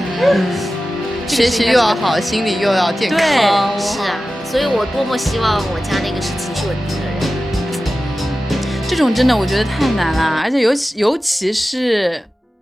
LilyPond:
<<
  \new Staff \with { instrumentName = "Twelve-string acoustic guitar" } { \time 4/4 \key g \mixolydian \tempo 4 = 92 <g, d f b f' g'>8 <f b f' g'>8 <g, d f b f' g'>8 <f b f' g'>16 <f b f' g'>8. <f b f' g'>8 <g, d f b f' g'>16 <f b f' g'>16 <f b f' g'>16 <f b f' g'>16 | <c g b e' g'>8 <g b e' g'>8 <c g b e' g'>8 <g b e' g'>16 <b e' g'>8. <g b e' g'>8 <c g b e' g'>16 <b e' g'>16 <g b e' g'>16 <b e' g'>16 | <g, d f b f' g'>8 <f b f' g'>8 <g, d f b f' g'>8 <f b f' g'>16 <f b f' g'>8. <f b f' g'>8 <g, d f b f' g'>16 <f b f' g'>16 <f b f' g'>16 <f b f' g'>16 | <c g b e' g'>8 <g b e' g'>8 <c g b e' g'>8 <g b e' g'>16 <b e' g'>8. <g b e' g'>8 <c g b e' g'>16 <b e' g'>16 <g b e' g'>16 <b e' g'>16 | }
  \new Staff \with { instrumentName = "Overdriven electric guitar" } { \clef bass \time 4/4 \key g \mixolydian <g, d f g b g'>4. <g, d f g b g'>4. <g, d f g b g'>4 | <c e g e' g'>4. <c e g e' g'>4. <c e g e' g'>4 | <g, d f g b g'>4. <g, d f g b g'>4. <g, d f g b g'>4 | <c e g e' g'>4. <c e g e' g'>4. <c e g e' g'>4 | }
  \new Staff \with { instrumentName = "Fingered electric bass" } { \clef bass \time 4/4 \key g \mixolydian r1 | r1 | g,,8 g,,4. g,,2 | c,8 c,4. c,2 | }
  \new DrumStaff \with { instrumentName = "Drums" } \drummode { \time 4/4 r4 r4 r4 r4 | r4 r4 r4 r4 | <hh bd>8 hh8 <hh sn>8 hh8 hh8 hh8 <hh sn>8 <hh bd>8 | <hh bd>8 hh8 <hh sn>8 hh8 hh8 hh8 <hh sn>8 <hh bd>8 | }
>>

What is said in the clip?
嗯，学习又要好，心理又要健康，哇是，啊，所以我多么希望我家那个是情绪稳定的人。嗯，这种真的我觉得太难了，而且尤其尤其是